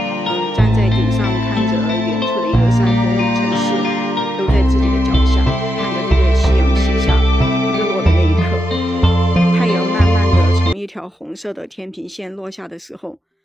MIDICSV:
0, 0, Header, 1, 4, 480
1, 0, Start_track
1, 0, Tempo, 650054
1, 434, Time_signature, 6, 3, 24, 8
1, 7921, End_track
2, 0, Start_track
2, 0, Title_t, "String section"
2, 0, Program_c, 0, 48
2, 0, Note_on_c, 0, 53, 65
2, 0, Note_on_c, 0, 74, 55
2, 0, Note_on_c, 0, 79, 58
2, 0, Note_on_c, 0, 82, 73
2, 403, Note_off_c, 0, 79, 0
2, 404, Note_off_c, 0, 82, 0
2, 419, Note_off_c, 0, 74, 0
2, 438, Note_on_c, 0, 76, 59
2, 438, Note_on_c, 0, 81, 75
2, 439, Note_on_c, 0, 72, 65
2, 1849, Note_off_c, 0, 53, 0
2, 1863, Note_off_c, 0, 76, 0
2, 1863, Note_off_c, 0, 81, 0
2, 1864, Note_off_c, 0, 72, 0
2, 1875, Note_on_c, 0, 74, 58
2, 1878, Note_on_c, 0, 77, 64
2, 1878, Note_on_c, 0, 82, 82
2, 1883, Note_on_c, 0, 67, 75
2, 3302, Note_off_c, 0, 74, 0
2, 3303, Note_off_c, 0, 77, 0
2, 3303, Note_off_c, 0, 82, 0
2, 3306, Note_off_c, 0, 67, 0
2, 3314, Note_on_c, 0, 69, 70
2, 3315, Note_on_c, 0, 76, 60
2, 3315, Note_on_c, 0, 79, 59
2, 3318, Note_on_c, 0, 84, 75
2, 4743, Note_off_c, 0, 84, 0
2, 4761, Note_on_c, 0, 86, 72
2, 6167, Note_off_c, 0, 76, 0
2, 6167, Note_off_c, 0, 79, 0
2, 6184, Note_off_c, 0, 86, 0
2, 6199, Note_on_c, 0, 74, 68
2, 6201, Note_on_c, 0, 77, 62
2, 6201, Note_on_c, 0, 84, 81
2, 7921, Note_off_c, 0, 69, 0
2, 7921, Note_off_c, 0, 74, 0
2, 7921, Note_off_c, 0, 77, 0
2, 7921, Note_off_c, 0, 84, 0
2, 7921, End_track
3, 0, Start_track
3, 0, Title_t, "Clean electric guitar"
3, 0, Program_c, 1, 27
3, 0, Note_on_c, 1, 46, 65
3, 0, Note_on_c, 1, 50, 63
3, 0, Note_on_c, 1, 55, 55
3, 0, Note_on_c, 1, 65, 59
3, 192, Note_off_c, 1, 46, 0
3, 195, Note_on_c, 1, 70, 70
3, 433, Note_off_c, 1, 50, 0
3, 433, Note_on_c, 1, 45, 65
3, 434, Note_off_c, 1, 55, 0
3, 434, Note_off_c, 1, 70, 0
3, 676, Note_on_c, 1, 60, 54
3, 913, Note_off_c, 1, 65, 0
3, 916, Note_on_c, 1, 64, 57
3, 1157, Note_on_c, 1, 57, 71
3, 1390, Note_off_c, 1, 64, 0
3, 1399, Note_on_c, 1, 64, 58
3, 1635, Note_off_c, 1, 45, 0
3, 1639, Note_on_c, 1, 72, 69
3, 1876, Note_off_c, 1, 60, 0
3, 1876, Note_on_c, 1, 46, 65
3, 1877, Note_off_c, 1, 57, 0
3, 1877, Note_off_c, 1, 64, 0
3, 1877, Note_off_c, 1, 72, 0
3, 2117, Note_on_c, 1, 55, 61
3, 2357, Note_on_c, 1, 65, 61
3, 2601, Note_on_c, 1, 50, 66
3, 2832, Note_off_c, 1, 65, 0
3, 2841, Note_on_c, 1, 65, 63
3, 3076, Note_off_c, 1, 46, 0
3, 3079, Note_on_c, 1, 70, 67
3, 3317, Note_off_c, 1, 55, 0
3, 3318, Note_off_c, 1, 70, 0
3, 3319, Note_off_c, 1, 50, 0
3, 3319, Note_off_c, 1, 65, 0
3, 3319, Note_on_c, 1, 48, 62
3, 3560, Note_on_c, 1, 55, 48
3, 3798, Note_on_c, 1, 69, 61
3, 4036, Note_on_c, 1, 64, 60
3, 4267, Note_off_c, 1, 55, 0
3, 4276, Note_on_c, 1, 55, 60
3, 4505, Note_off_c, 1, 64, 0
3, 4514, Note_on_c, 1, 64, 55
3, 4518, Note_off_c, 1, 48, 0
3, 4752, Note_on_c, 1, 48, 57
3, 4985, Note_off_c, 1, 55, 0
3, 4994, Note_on_c, 1, 55, 54
3, 5016, Note_off_c, 1, 69, 0
3, 5233, Note_on_c, 1, 69, 61
3, 5468, Note_off_c, 1, 64, 0
3, 5477, Note_on_c, 1, 64, 64
3, 5708, Note_off_c, 1, 55, 0
3, 5717, Note_on_c, 1, 55, 56
3, 5945, Note_off_c, 1, 64, 0
3, 5954, Note_off_c, 1, 48, 0
3, 5954, Note_on_c, 1, 64, 60
3, 6191, Note_on_c, 1, 53, 69
3, 6195, Note_off_c, 1, 64, 0
3, 6196, Note_off_c, 1, 55, 0
3, 6431, Note_on_c, 1, 60, 55
3, 6671, Note_off_c, 1, 69, 0
3, 6674, Note_on_c, 1, 69, 62
3, 6912, Note_on_c, 1, 65, 66
3, 7145, Note_off_c, 1, 60, 0
3, 7154, Note_on_c, 1, 60, 63
3, 7391, Note_off_c, 1, 65, 0
3, 7394, Note_on_c, 1, 65, 63
3, 7628, Note_off_c, 1, 53, 0
3, 7630, Note_on_c, 1, 53, 62
3, 7861, Note_off_c, 1, 60, 0
3, 7870, Note_on_c, 1, 60, 56
3, 7921, Note_off_c, 1, 53, 0
3, 7921, Note_off_c, 1, 60, 0
3, 7921, Note_off_c, 1, 65, 0
3, 7921, Note_off_c, 1, 69, 0
3, 7921, End_track
4, 0, Start_track
4, 0, Title_t, "Picked electric bass"
4, 0, Program_c, 2, 34
4, 0, Note_on_c, 2, 34, 77
4, 403, Note_off_c, 2, 34, 0
4, 432, Note_on_c, 2, 33, 77
4, 1846, Note_off_c, 2, 33, 0
4, 1871, Note_on_c, 2, 34, 82
4, 3286, Note_off_c, 2, 34, 0
4, 3310, Note_on_c, 2, 36, 80
4, 3737, Note_off_c, 2, 36, 0
4, 3792, Note_on_c, 2, 36, 81
4, 4006, Note_off_c, 2, 36, 0
4, 4034, Note_on_c, 2, 48, 66
4, 4459, Note_off_c, 2, 48, 0
4, 4511, Note_on_c, 2, 36, 87
4, 4726, Note_off_c, 2, 36, 0
4, 4755, Note_on_c, 2, 36, 89
4, 5180, Note_off_c, 2, 36, 0
4, 5226, Note_on_c, 2, 36, 80
4, 5442, Note_off_c, 2, 36, 0
4, 5466, Note_on_c, 2, 48, 72
4, 5895, Note_off_c, 2, 48, 0
4, 5950, Note_on_c, 2, 40, 89
4, 6191, Note_off_c, 2, 40, 0
4, 6191, Note_on_c, 2, 41, 93
4, 6617, Note_off_c, 2, 41, 0
4, 6668, Note_on_c, 2, 41, 84
4, 6883, Note_off_c, 2, 41, 0
4, 6909, Note_on_c, 2, 53, 70
4, 7335, Note_off_c, 2, 53, 0
4, 7381, Note_on_c, 2, 41, 90
4, 7599, Note_off_c, 2, 41, 0
4, 7625, Note_on_c, 2, 41, 85
4, 7921, Note_off_c, 2, 41, 0
4, 7921, End_track
0, 0, End_of_file